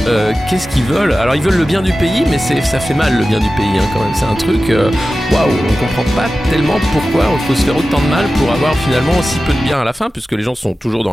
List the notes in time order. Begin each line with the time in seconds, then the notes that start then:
Already playing: D2 A2 D3 E3 A3 D4 E4 A4 D5
0.16 A1 A4 F#5, snare, closed hi-hat
0.34 F#1 F#2 C#3 F#3 A3 C#4 F#4, kick, closed hi-hat
0.54 C#2, closed hi-hat
0.72 F#1 A3, kick, snare, closed hi-hat
0.92 C#2 A4, closed hi-hat
1.10 F#1 C#4, kick, closed hi-hat
1.30 F#1 F#3, closed hi-hat
1.49 A1 A3, kick, snare, closed hi-hat
1.68 F#1 A4, closed hi-hat
1.87 E1 E2 B2 E3 F#3 G#3 B3 G#4 E5, kick, closed hi-hat
2.06 B1, closed hi-hat
2.26 E1 B3 F#5, kick, snare, closed hi-hat
2.45 B1 G#4, closed hi-hat
2.56 E5
2.63 E1 E4, kick, closed hi-hat
2.83 E1 F#3 F#5, closed hi-hat
3.02 G#1 B3, kick, snare, closed hi-hat
3.21 G#1 G#4 G#5, snare, closed hi-hat
3.41 F#1 F#2 C#3 F#3 A3 C#4 F#4 A5, kick, closed hi-hat
3.60 C#2, closed hi-hat
3.79 F#1 C#4, kick, snare, closed hi-hat
3.98 C#2 A4, closed hi-hat
4.17 F#1 E4, kick, snare
4.36 F#1 C#4 E4, high tom
4.55 A1 C#4, kick, mid tom
4.73 A#1 A4, floor tom
4.92 B1 B2 F#3 B3 D4 F#4 B4 B5 D6, kick, crash
5.12 B1 B2 F#3 B3 D4 F#4, closed hi-hat
5.21 closed hi-hat
5.31 B1 B2 F#3 B3 D4 F#4, kick, snare, closed hi-hat
5.50 F#2 B2 F#3 B3 D4 F#4 A4, closed hi-hat
5.68 B1 B2 F#3 B3 D4 F#4 B4, kick, closed hi-hat
5.81 A4
5.88 B1 B2 F#3 B3 D4 F#4 B4, closed hi-hat
5.97 closed hi-hat
6.06 B2 F#3 B3 D4 F#4, kick, snare, closed hi-hat
6.25 B1 B2 F#3 B3 D4 F#4, closed hi-hat
6.44 B1 B2 F#3 B3 D4 E4 F#4, kick, closed hi-hat
6.64 B1 B2 F#3 B3 D4 F#4, closed hi-hat
6.82 B1 B2 F#3 B3 D4 F#4, kick, snare, closed hi-hat
7.01 F#2 B2 F#3 B3 D4 E4 F#4, closed hi-hat
7.11 closed hi-hat
7.20 B1 B2 F#3 B3 D4 F#4, kick, closed hi-hat
7.39 B1 B2 F#3 B3 C#4 D4 F#4, closed hi-hat
7.49 closed hi-hat
7.58 B2 F#3 B3 D4 F#4, kick, snare, closed hi-hat
7.77 D2 B2 F#3 B3 D4 F#4, closed hi-hat
7.96 E1 E2 B2 E3 G3 B3 E4 G4 E5, kick, closed hi-hat
8.15 E1 E2 B2 E3 G3 B3 D4 E4 G4, closed hi-hat
8.25 closed hi-hat
8.35 E1 E2 B2 E3 G3 B3 E4 G4, kick, snare, closed hi-hat
8.54 B1 E2 B2 E3 G3 B3 E4 F#4 G4, closed hi-hat
8.73 E1 E2 B2 E3 G3 B3 E4 G4, kick, closed hi-hat
8.92 E1 E2 B2 E3 G3 B3 E4 G4, closed hi-hat
9.01 closed hi-hat
9.11 E2 B2 E3 G3 B3 E4 G4, kick, snare, closed hi-hat
9.29 E1 E2 B2 E3 G3 B3 E4 G4, closed hi-hat
9.49 E1 E2 B2 E3 G3 B3 C#4 E4 G4, kick, closed hi-hat
9.68 E1 E2 B2 E3 B3 D4, closed hi-hat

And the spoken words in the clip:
Euh, Qu'est-ce qu'ils veulent? Alors, ils veulent le bien du pays, mais ça fait mal le bien du pays, hein, quand même. C'est un truc, waouh, wow, on comprend pas tellement pourquoi il faut se faire autant de mal pour avoir finalement si peu de bien à la fin, puisque les gens sont toujours dans